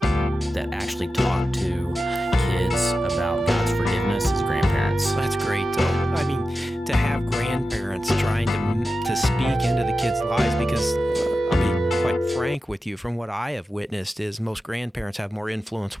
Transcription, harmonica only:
0.00 0.39 G4 medium
1.97 2.34 F5 medium
2.36 2.77 A#4 medium
2.75 3.48 D5 medium
3.51 4.29 A#4 medium
4.28 4.64 G4 medium
4.66 5.07 A#4 medium
5.06 6.53 G4 medium
8.87 9.04 A#5 medium
9.06 9.23 G5 medium
9.25 9.42 A#5 medium
9.44 9.53 C5 soft
9.44 9.53 E5 soft
9.44 9.66 G5 medium
9.64 9.81 F5 medium
9.83 10.04 G5 medium
10.03 10.23 F5 medium
10.22 10.42 D5 medium
10.41 10.61 F5 medium
10.60 10.81 D5 medium
10.79 12.27 B4 loud

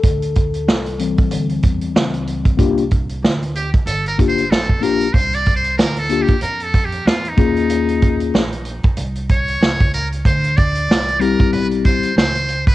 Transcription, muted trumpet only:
3.56 3.70 G4 medium
3.87 4.07 A4 loud
4.08 4.17 A#4 medium
4.28 4.52 C5 loud
4.51 4.84 A4 loud
4.83 5.15 A#4 loud
5.13 5.36 C5 loud
5.35 5.55 D5 loud
5.56 5.76 C5 medium
5.78 6.00 A#4 loud
5.99 6.24 A4 loud
6.22 6.42 G4 loud
6.42 6.64 A#4 loud
6.63 6.86 A4 medium
6.85 7.08 G4 medium
7.07 7.31 F4 medium
7.29 8.24 D#4 medium
9.31 9.90 C#5 loud
9.94 10.08 A#4 medium
10.26 10.58 C5 loud
10.57 11.22 D5 loud
11.21 11.52 A#4 loud
11.53 11.67 B4 loud
11.86 12.15 C5 loud
12.18 12.64 C5 loud
12.68 12.74 B4 loud

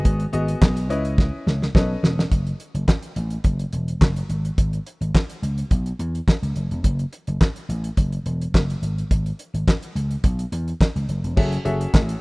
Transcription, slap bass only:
0.05 0.25 G#1 loud
0.33 0.53 G#1 medium
0.62 0.90 B1 loud
0.90 1.29 C#2 loud
1.46 1.66 C#2 medium
1.75 1.94 B1 loud
2.03 2.23 E1 loud
2.31 2.51 F#1 loud
2.74 2.84 F#1 medium
3.16 3.36 A1 medium
3.44 3.64 F#1 loud
3.73 3.93 E1 medium
4.01 4.21 F#1 medium
4.29 4.49 G#1 medium
4.58 4.78 G#1 loud
5.01 5.10 G#1 medium
5.42 5.62 C#2 medium
5.71 5.91 B1 medium
5.99 6.19 E2 medium
6.42 6.52 C#2 medium
6.56 6.66 F#1 medium
6.71 6.80 E1 medium
6.84 7.04 F#1 loud
7.28 7.37 F#1 medium
7.69 7.89 A1 loud
7.97 8.17 F#1 medium
8.26 8.45 E1 medium
8.54 8.74 F#1 medium
8.82 9.02 G#1 medium
9.11 9.30 G#1 medium
9.54 9.63 G#1 medium
9.95 10.15 C#2 medium
10.24 10.44 B1 medium
10.52 10.72 E2 medium
10.96 11.05 C#2 medium
11.09 11.19 F#1 medium
11.24 11.33 E1 medium
11.37 11.57 F#1 loud
11.65 11.85 F#1 medium
11.94 12.13 A1 loud

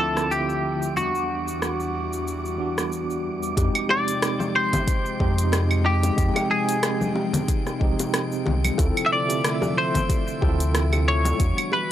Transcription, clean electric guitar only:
0.00 0.32 A4 medium
0.31 0.96 G4 medium
0.97 2.88 F#4 medium
3.90 4.55 D5 loud
4.56 5.90 C5 loud
5.86 6.50 G4 medium
6.51 7.12 G#4 medium
9.06 9.12 E5 medium
9.12 9.78 D5 loud
9.78 11.08 C5 loud
11.08 11.73 C#5 loud
11.73 11.92 B4 medium

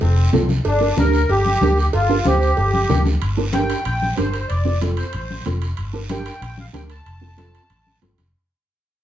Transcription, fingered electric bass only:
0.01 0.27 F1 medium
0.33 0.59 C2 medium
0.65 0.91 G1 medium
0.97 1.23 D2 medium
1.29 1.55 G1 loud
1.61 1.87 D2 medium
1.94 2.19 G1 medium
2.25 2.51 D2 medium
2.58 2.83 G1 medium
2.90 3.16 D2 loud
3.22 3.73 G1 medium
3.86 4.12 A#1 medium
4.18 4.44 G1 medium
4.50 5.01 F1 medium
5.14 5.40 A1 medium
5.46 5.72 F1 medium
5.78 6.29 G1 medium
6.42 6.67 A#1 medium
6.74 6.99 D2 medium
7.06 7.57 F1 medium
7.70 7.96 A1 medium
8.02 8.17 G1 medium
8.19 8.33 F1 medium

